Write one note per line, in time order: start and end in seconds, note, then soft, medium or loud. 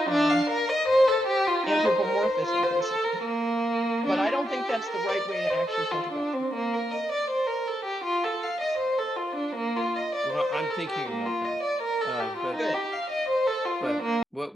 0.00 0.11 D#4 medium
0.09 0.31 D4 medium
0.30 0.51 F5 medium
0.49 0.70 A#4 medium
0.69 0.89 D#5 medium
0.88 1.08 C5 medium
1.08 1.28 A4 medium
1.27 1.47 G4 medium
1.47 1.67 F4 medium
1.66 1.85 D#4 medium
1.85 2.05 C5 medium
2.05 2.24 A#4 medium
2.23 2.43 C5 medium
2.44 2.63 F4 medium
2.63 2.84 C5 medium
2.83 3.04 A4 medium
3.04 3.25 A#4 medium
3.23 4.05 A#3 medium
4.06 4.27 D4 medium
4.25 4.47 F4 medium
4.48 4.68 G4 medium
4.69 4.90 A4 medium
4.89 5.09 A#4 medium
5.09 5.30 D5 medium
5.31 5.50 D#5 medium
5.50 5.70 C5 medium
5.69 5.90 A4 medium
5.91 6.11 F4 medium
6.12 6.31 D4 soft
6.33 6.52 C4 soft
6.54 6.71 A#3 medium
6.74 6.91 A#4 soft
6.91 7.09 D#5 medium
7.12 7.29 D5 medium
7.30 7.47 C5 medium
7.47 7.65 A#4 medium
7.67 7.85 A4 soft
7.85 8.02 G4 medium
8.04 8.21 F4 medium
8.24 8.41 A4 medium
8.43 8.60 F5 medium
8.61 8.78 D#5 soft
8.78 8.96 C5 medium
8.98 9.16 A4 medium
9.16 9.35 F4 soft
9.35 9.55 D4 soft
9.55 9.75 A#3 medium
9.76 9.95 F4 medium
9.96 10.15 D#5 soft
10.15 10.33 D5 medium
10.32 10.51 C5 medium
10.52 10.71 A#4 medium
10.70 10.89 A4 soft
10.90 11.07 G4 medium
11.09 11.26 A#3 medium
11.26 11.44 F4 soft
11.45 11.63 D#5 medium
11.63 11.81 D5 soft
11.82 12.00 A#4 medium
12.01 12.19 A4 medium
12.20 12.38 G4 medium
12.36 12.55 F4 medium
12.55 12.73 D#4 medium
12.74 12.92 G4 medium
12.92 13.11 F5 medium
13.10 13.29 D#5 medium
13.28 13.47 C5 medium
13.47 13.66 A4 medium
13.65 13.84 F4 medium
13.85 14.03 D4 medium
14.02 14.21 A#3 medium